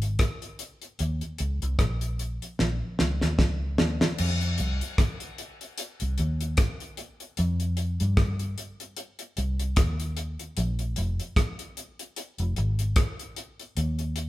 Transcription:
Already playing: fingered electric bass G#1
0.02 closed hi-hat
0.19 kick, cross-stick, closed hi-hat
0.42 closed hi-hat
0.59 closed hi-hat
0.82 closed hi-hat
0.99 fingered electric bass D#2, closed hi-hat
1.21 closed hi-hat
1.38 fingered electric bass C#2, closed hi-hat
1.62 fingered electric bass C2, closed hi-hat
1.79 fingered electric bass A#1, kick, cross-stick, closed hi-hat
2.01 closed hi-hat
2.19 closed hi-hat
2.42 closed hi-hat
2.59 fingered electric bass A#1, snare
2.99 fingered electric bass C#2, snare
3.21 fingered electric bass D#2, snare
3.39 fingered electric bass C#2, kick, snare
3.78 fingered electric bass D#2, snare
4.01 snare
4.18 fingered electric bass F2, crash
4.41 closed hi-hat
4.58 fingered electric bass C2, closed hi-hat
4.81 closed hi-hat
4.98 kick, cross-stick, closed hi-hat
5.20 closed hi-hat
5.38 closed hi-hat
5.61 closed hi-hat
5.78 closed hi-hat
6.00 fingered electric bass C2, closed hi-hat
6.18 fingered electric bass D#2, closed hi-hat
6.41 closed hi-hat
6.57 kick, cross-stick, closed hi-hat
6.80 closed hi-hat
6.97 closed hi-hat
7.20 closed hi-hat
7.37 fingered electric bass F2, closed hi-hat
7.60 closed hi-hat
7.77 closed hi-hat
8.00 fingered electric bass G2, closed hi-hat
8.17 kick, cross-stick, closed hi-hat
8.39 closed hi-hat
8.58 closed hi-hat
8.80 closed hi-hat
8.97 closed hi-hat
9.19 closed hi-hat
9.37 fingered electric bass C2, closed hi-hat
9.59 closed hi-hat
9.76 fingered electric bass D#2, kick, cross-stick, closed hi-hat
10.00 closed hi-hat
10.17 closed hi-hat
10.39 closed hi-hat
10.57 fingered electric bass A#1, closed hi-hat
10.79 closed hi-hat
10.96 fingered electric bass F1, closed hi-hat
11.20 closed hi-hat
11.36 kick, cross-stick, closed hi-hat
11.59 closed hi-hat
11.77 closed hi-hat
11.99 closed hi-hat
12.16 closed hi-hat
12.38 fingered electric bass F1, closed hi-hat
12.56 fingered electric bass G#1, closed hi-hat
12.79 closed hi-hat
12.96 kick, cross-stick, closed hi-hat
13.19 closed hi-hat
13.36 closed hi-hat
13.60 closed hi-hat
13.77 fingered electric bass D#2, closed hi-hat
13.99 closed hi-hat
14.16 closed hi-hat

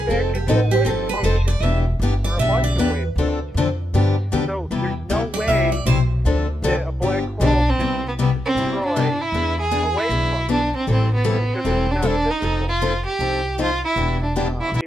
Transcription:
Already playing: steel-string acoustic guitar G#4
0.09 upright bass F1, steel-string acoustic guitar F3 C4 D#4 A4
0.35 steel-string acoustic guitar G4
0.47 upright bass A1, steel-string acoustic guitar F3 C4 D#4 A4
0.71 steel-string acoustic guitar G4
0.85 upright bass G1, steel-string acoustic guitar F3 C4 D#4 A4
1.09 steel-string acoustic guitar B4
1.23 upright bass F1, steel-string acoustic guitar F3 C4 D#4 A4 C5
1.48 steel-string acoustic guitar D5
1.60 upright bass E1, steel-string acoustic guitar E3 B3 D4 G4 E5
1.99 upright bass G1, steel-string acoustic guitar E3 B3 D4 G4
2.24 steel-string acoustic guitar D5
2.37 upright bass B1, steel-string acoustic guitar E3 B3 E5
2.42 steel-string acoustic guitar D4 G4
2.64 steel-string acoustic guitar D5
2.76 upright bass E2, steel-string acoustic guitar E3 B3 D4 B4
2.80 steel-string acoustic guitar G4
3.16 upright bass D2, steel-string acoustic guitar D3 F3 C4 D4 A4
3.54 upright bass F2, steel-string acoustic guitar D3 F3 C4 D4 A4
3.94 upright bass G2, steel-string acoustic guitar D3 F3 B3 D4 G4
4.32 upright bass D#2, steel-string acoustic guitar D3 F3 B3 D4 G4
4.71 upright bass E2, steel-string acoustic guitar C3 G3 B3 E4 G4
5.09 upright bass D2, steel-string acoustic guitar C3 G3 B3 E4 G4
5.34 steel-string acoustic guitar D5
5.47 upright bass C2, steel-string acoustic guitar C3 G3 B3 E4 G4 E5
5.72 steel-string acoustic guitar D5
5.86 upright bass B1, steel-string acoustic guitar C3 G3 B3 E4 G4 C5
6.25 upright bass D2, steel-string acoustic guitar D3 F3 C4 D4 A4
6.62 upright bass C2, steel-string acoustic guitar D3 F3 C4 D4 A4
7.02 upright bass G1, steel-string acoustic guitar D3 F3 B3 D4 G4
7.40 upright bass B1, steel-string acoustic guitar D3 F3 B3 D4 G4
7.44 violin D4
7.69 violin C4
7.78 upright bass C2, steel-string acoustic guitar C3 G3 B3 E4 G4
8.08 violin B3
8.19 steel-string acoustic guitar C3 G3 B3 E4 G4, violin B3
8.46 violin C4
8.55 upright bass G1, steel-string acoustic guitar C3 G3 B3 E4 G4
8.85 violin D4
8.96 steel-string acoustic guitar C3 G3 B3 E4 G4
9.22 violin E4
9.32 upright bass E2, steel-string acoustic guitar E3 B3 D4 G#4
9.60 violin G#4
9.71 steel-string acoustic guitar E3 B3 D4 G#4
9.97 violin E4
10.09 upright bass B1, steel-string acoustic guitar E3 B3 D4 G#4
10.49 steel-string acoustic guitar E3 B3 D4 G#4, violin D4
10.77 violin C4
10.87 upright bass A1, steel-string acoustic guitar E3 G3 C4 E4 A4
10.92 violin C4
11.14 violin B3
11.24 steel-string acoustic guitar E3 G3 C4 E4 A4
11.30 violin B3
11.54 violin C4
11.65 upright bass E1, steel-string acoustic guitar E3 G3 C4 E4 A4
11.91 violin D4
12.02 steel-string acoustic guitar E3 G3 C4 E4 A4
12.08 violin D4
12.31 violin D#4
12.42 upright bass F1, steel-string acoustic guitar F3 C4 D#4 A4
12.68 violin F4
12.82 steel-string acoustic guitar F3 C4 D#4 A4
13.06 violin G4
13.19 upright bass C2, steel-string acoustic guitar F3 C4 D#4 A4
13.58 steel-string acoustic guitar F3 C4 D#4 A4, violin F4
13.84 violin E4
13.96 upright bass E1, steel-string acoustic guitar E3 B3 D4 G4
14.23 violin D4
14.36 steel-string acoustic guitar E3 B3 D4 G4, violin D4
14.60 violin E4
14.72 upright bass B1, steel-string acoustic guitar E3 B3 D4 G4
14.76 violin E4

